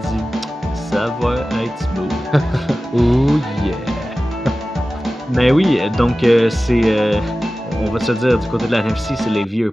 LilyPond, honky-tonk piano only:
\new Staff \with { instrumentName = "Honky-tonk piano" } { \time 4/4 \key a \major \tempo 4 = 203 <d'' fis'' a''>8 <d'' fis'' a''>8 <d'' fis'' a''>8 <d'' fis'' a''>8 <d'' fis'' a''>8 <d'' fis'' gis''>8 <d'' fis'' a''>8 <d'' fis'' a''>8 | <d'' fis'' a''>8 <d'' fis'' b''>8 <d'' fis'' a''>8 <d'' fis'' a''>8 <d'' fis'' gis''>8 <d'' fis'' gis''>8 <d'' fis'' a''>8 <d'' fis'' a''>8 | <b' e'' gis''>8 <b' e'' b''>8 <b' e'' gis''>8 <b' e'' gis''>8 <b' e'' gis''>8 <b' e'' gis''>8 <b' e'' gis''>8 <b' e'' fis''>8 | <cis'' e'' a''>8 <cis'' e'' a''>8 <cis'' e'' a''>8 <cis'' e'' fis''>8 <cis'' e'' a''>8 <cis'' e'' a''>8 <cis'' e'' a''>8 <cis'' e'' a''>8 |
<d'' fis'' a''>8 <d'' fis'' gis''>8 <d'' fis'' b''>8 <d'' fis'' b''>8 <d'' fis'' a''>8 <d'' fis'' b''>8 <d'' fis'' a''>8 <d'' fis'' a''>8 | <b' e'' gis''>8 <b' e'' fis''>8 <b' e'' gis''>8 <b' e'' gis''>8 <b' e'' fis''>8 <b' e'' gis''>8 <b' e'' gis''>8 <b' e'' fis''>8 | <cis'' e'' a''>8 <cis'' e'' a''>8 <cis'' e'' a''>8 <cis'' e'' gis''>8 <cis'' e'' a''>8 <cis'' e'' a''>8 <cis'' e'' a''>8 <cis'' e'' a''>8 | <cis'' e'' a''>8 <cis'' e'' a''>8 <cis'' e'' fis''>8 <cis'' e'' a''>8 <cis'' e'' b''>8 <cis'' e'' a''>8 <cis'' e'' a''>8 <cis'' e'' a''>8 | }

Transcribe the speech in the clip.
dit, ça va être smooth. oh yeah! Mais oui, donc euh, c'est, euh, on va se dire, du côté de la NFC, c'est les vieux